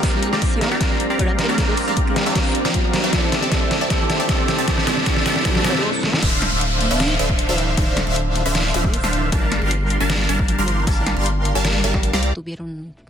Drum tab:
CC |----------------|----------------|----------------|----------------|
HH |x-x-x-x-x-x-x-x-|x-x-x-x-x-x-x-x-|x-x-x-x-x-x-x-x-|x-x-x-x-x-x-----|
SD |o--o--o-o-----o-|o-----o-o--o--o-|o-o-o-o-o-o-o-o-|oooooooooooo--oo|
BD |o---o---o---o---|o---o---o---o---|o---o---o---o---|o---o---o-------|

CC |x---------------|----------------|----------------|----------------|
HH |x-x-x-x-x-x-x-x-|x-x-x-x-x-x-x-x-|x-x-x-x-x-x-x-x-|x-x-x-x-x-x-x-x-|
SD |--o-----o-------|--o-----o----o--|--o-----o-------|--o-----o--o-o--|
BD |o----------o----|o----------o----|o----------o----|o----------o----|